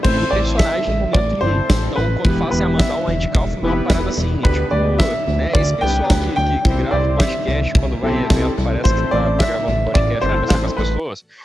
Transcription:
<<
  \new Staff \with { instrumentName = "Grand piano" } { \time 4/4 \key a \minor \tempo 4 = 109 c''8 d''8 e''4 d''8 c''4 b'8~ | b'8 b'8 e''2 r4 | b'8 d''8 e''4 d''8 g''4 g''8~ | g''8 d''8 e''2 r4 |
c''8 d''8 e''4 d''8 c''4 b'8 | }
  \new Staff \with { instrumentName = "Analog polysynth" } { \time 4/4 \key a \minor <c' e' a' c''>4 r4. <c' e' a' c''>4 r8 | <b e' g' b'>4 r4. <b e' g' b'>4 r8 | <b d' g' b'>4 r4. <b d' g' b'>4 r8 | <c' e' g' c''>4 r4. <c' e' g' a'>4 r8 |
<c' e' a' c''>4 r4. <c' e' a' c''>4 r8 | }
  \new Staff \with { instrumentName = "Analog synth bass" } { \clef bass \time 4/4 \key a \minor a,,8 a,,8. r16 a,,8 a,,8 g,,8 a,,8 a,,8 | e,,8 e,,8. r16 e,,8 e,,8 f,,8 e,,8 e,,8 | d,8 d,8. r16 d,8 d,8 c,8 d,8 d,8 | c,8 c,8. r16 c,8 c,8 b,,8 c,8 c,8 |
a,,8 a,,8. r16 a,,8 a,,8 g,,8 a,,8 a,,8 | }
  \new DrumStaff \with { instrumentName = "Drums" } \drummode { \time 4/4 <cymc bd>4 <bd sn>4 bd4 <bd sn>4 | bd4 <bd sn>4 bd4 <bd sn>4 | bd4 <bd sn>4 bd4 <bd sn>4 | bd4 <bd sn>4 bd4 <bd sn>4 |
bd4 <bd sn>4 bd4 <bd sn>4 | }
>>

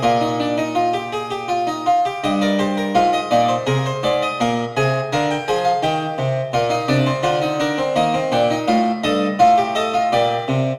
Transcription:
<<
  \new Staff \with { instrumentName = "Harpsichord" } { \time 3/4 \key ees \major \tempo 4 = 83 << { bes'2~ bes'8 r8 | ees''16 d''16 c''16 bes'16 f''16 ees''16 d''16 c''16 bes'16 c''16 d''16 ees''16 | f''8 aes''8 f''16 g''16 aes''16 f''16 g''4 | f''16 f''16 d''8 c''8 bes'8 ees''8 g''8 |
f''8 ees''8 f''8 ees''8 d''4 | } \\ { f'16 ees'16 d'16 ees'16 f'16 g'16 aes'16 g'16 f'16 ees'16 f'16 g'16 | g'16 bes'16 g'8 f'8 ees'8 aes'8 c''8 | bes'8 aes'8 bes'8 aes'8 g'4 | f'16 ees'16 d'16 c'16 f'16 ees'16 d'16 c'16 bes16 c'16 d'16 ees'16 |
f'8 a'8 f'16 g'16 a'16 f'16 g'4 | } >> }
  \new Staff \with { instrumentName = "Harpsichord" } { \clef bass \time 3/4 \key ees \major bes,2~ bes,8 r8 | g,4 aes,8 bes,8 c8 aes,8 | bes,8 c8 d8 f8 ees8 c8 | bes,8 c8 d4 ees8 bes,8 |
a,8 g,8 a,4 bes,8 c8 | }
>>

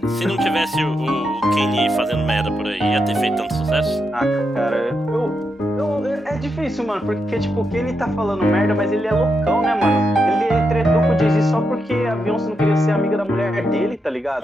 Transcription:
<<
  \new Staff \with { instrumentName = "Grand piano" } { \time 2/4 \key aes \major \tempo 4 = 86 r8 g''16 bes''16 bes''8 des'''16 bes''16 | c'''16 aes''16 f''16 ees''8 aes''8. | ges''16 f''16 ges''16 f''8 ees''8. | des''16 c''16 des''16 c''8 bes'8. |
aes'2~ | aes'4. r8 | r4 ees''8 f''16 g''16 | aes''8 g''8 f''8 ees''16 des''16~ |
des''2~ | des''4. r8 | }
  \new Staff \with { instrumentName = "Grand piano" } { \clef bass \time 2/4 \key aes \major bes,8 <g des' ees'>8 ees8 <g des' ees'>8 | aes,8 <aes c' ees'>8 ees,8 <aes c' ees'>8 | aes,8 <aes c' ges'>8 ees,8 <aes c' ges'>8 | des8 <aes des' f'>8 ees8 <g des' ees'>8 |
aes,8 <aes c' ees'>8 ees,8 <aes c' ees'>8 | aes,8 <g,, g,>8 <f,, f,>8 <g,, g,>8 | <aes, c'>8 <aes c' ees'>8 ees,8 <aes c' ees'>8 | <aes, c'>8 <aes c' ees'>8 ees,8 <fes, fes>8 |
<ees g'>8 <g bes ees'>8 bes,8 <g bes ees'>8 | <ees g'>8 <g bes ees'>8 bes,8 <g bes ees'>8 | }
>>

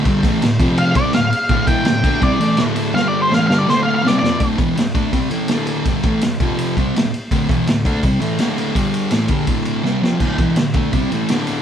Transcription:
<<
  \new Staff \with { instrumentName = "Lead electric guitar" } { \time 4/4 \key d \minor \tempo 4 = 165 r2 f''8 d''8 f''4~ | f''8 g''4. d''4 r4 | \tuplet 3/2 { f''8 d''8 c''8 f''8 f''8 d''8 c''8 f''8 f''8 d''8 d''4 } | r1 |
r1 | r1 | r1 | r1 | }
  \new Staff \with { instrumentName = "Distorted electric guitar" } { \clef bass \time 4/4 \key d \minor <g, d g>8 <a, e a>8 <d, a,>8 <f, c f>4 <c g c'>8 <d, a,>8 r8 | <d, a, d>8 <e, b, e>8 <d, a,>8 <d a d'>8 <c g c'>8 <a, e a>8 <d, a, d>4 | <g, d g>4 <a, e a>8 <g, d g>8 <d, a, d>4 <c g c'>8 <f, c f>8 | <d, a, d>8 <e, b, e>8 <d, a,>8 <d a d'>8 <c g c'>8 <a, e a>8 <d, a, d>4 |
<g, d g>8 <a, e a>8 <d, a,>8 <f, c f>4 <c g c'>8 <d, a,>8 r8 | <d, a, d>8 <e, b, e>8 <d, a,>8 <d a d'>8 <c g c'>8 <a, e a>8 <d, a, d>4 | <g, d g>4 <a, e a>8 <g, d g>8 <d, a, d>4 <c g c'>8 <f, c f>8 | <d, a, d>8 <e, b, e>8 <d, a,>8 <d a d'>8 <c g c'>8 <a, e a>8 <d, a, d>4 | }
  \new DrumStaff \with { instrumentName = "Drums" } \drummode { \time 4/4 <bd cymr>8 <bd cymr>8 <cymr sn>8 <bd cymr>8 cymr8 <bd cymr>8 <cymr sn>8 cymr8 | <bd cymr>8 <bd cymr>8 <cymr sn>8 <bd cymr>8 <bd cymr>8 cymr8 <cymr sn>8 cymr8 | sn4 sn8 sn8 sn4 sn8 sn8 | <bd cymr>8 <bd cymr>8 <cymr sn>8 <bd cymr>8 <bd cymr>8 cymr8 <cymr sn>8 cymr8 |
<bd cymr>8 <bd cymr>8 <cymr sn>8 <bd cymr>8 cymr8 <bd cymr>8 <cymr sn>8 cymr8 | <bd cymr>8 <bd cymr>8 <cymr sn>8 <bd cymr>8 <bd cymr>8 cymr8 <cymr sn>8 cymr8 | <bd cymr>8 cymr8 <cymr sn>8 <bd cymr>8 <bd cymr>8 cymr8 sn8 sn8 | <cymc bd>8 <bd cymr>8 <cymr sn>8 <bd cymr>8 <bd cymr>8 cymr8 <cymr sn>8 cymr8 | }
>>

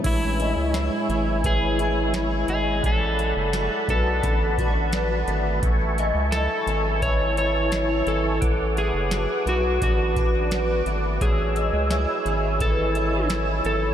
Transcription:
<<
  \new Staff \with { instrumentName = "Tonewheel organ" } { \time 4/4 \key a \major \tempo 4 = 86 << { <cis'' e'' gis''>1 | <d'' fis'' b''>1 | <e'' gis'' cis'''>1 | <fis'' d'''>1 |
<gis'' e'''>1 | } \\ { gis1 | a''1~ | a''1 | b'1 |
cis''1 | } >> }
  \new Staff \with { instrumentName = "Electric slide guitar" } { \time 4/4 \key a \major e'2 gis'4 r8 gis'8 | a'4. a'4 r4. | r4 a'4 cis''8 cis''4 a'8~ | a'8 gis'4 fis'8 fis'4. r8 |
gis'2 a'4 r8 a'8 | }
  \new Staff \with { instrumentName = "Twelve-string acoustic guitar" } { \time 4/4 \key a \major r8 gis8 e'8 cis'8 e8 e'8 cis'8 gis8 | r8 a8 fis'8 b8 d8 fis'8 b8 a8 | r8 gis8 e'8 cis'8 e8 e'8 cis'4 | r8 a8 fis'8 b8 d8 fis'8 b8 a8 |
r8 gis8 e'8 cis'8 e8 e'8 cis'4 | }
  \new Staff \with { instrumentName = "Analog synth bass" } { \clef bass \time 4/4 \key a \major a,,8. cis,8 r16 gis,,2 gis,,8 | a,,8. fis,,8 r16 b,,8 a,,4. gis,,8 | a,,8. cis,8 r16 gis,,2 gis,,8 | a,,8. fis,,8 r16 b,,8 a,,4. gis,,8 |
a,,8. cis,8 r16 gis,,2 gis,,8 | }
  \new DrumStaff \with { instrumentName = "Drums" } \drummode { \time 4/4 <cymc hh bd>8 hh8 <hh sn>8 hh8 <hh bd>8 hh8 <hh sn>8 hh8 | <hh bd>8 hh8 <hh sn>8 <hh bd>8 <hh bd>8 <hh bd>8 <hh sn>8 hh8 | <hh bd>8 hh8 <hh sn>8 hh8 <hh bd>8 hh8 <hh sn>8 hh8 | <hh bd>8 hh8 <hh sn>8 hh8 <hh bd>8 <hh bd>8 <hh sn>8 hh8 |
<hh bd>8 hh8 <hh sn>8 hh8 <hh bd>8 hh8 <hh sn>8 hh8 | }
>>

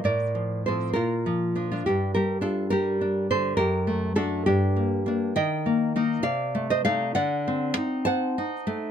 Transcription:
\new Staff \with { instrumentName = "Nylon-string guitar" } { \time 6/8 \key g \minor \tempo 4. = 67 << { <bes' d''>4 <a' c''>8 <f' bes'>4~ <f' bes'>16 <d' f'>16 | <d' g'>8 <g' bes'>8 <f' a'>8 <g' bes'>4 <a' c''>8 | <g' bes'>4 <fis' a'>8 <d' g'>4~ <d' g'>16 r16 | \key d \phrygian <ees'' g''>4. <d'' f''>8. <c'' ees''>16 <d'' f''>8 |
<d'' fis''>4. <fis'' a''>4. | } \\ { a,8 f8 <f c'>8 bes,8 f8 <f d'>8 | g,8 g8 d'8 g8 d'8 d8 | fis,8 a8 <a d'>8 g,8 bes8 <bes d'>8 | ees8 bes8 <bes ees'>8 c8 a8 <a ees'>8 |
d8 c'8 ees'8 c''8 ees'8 a8 | } >> }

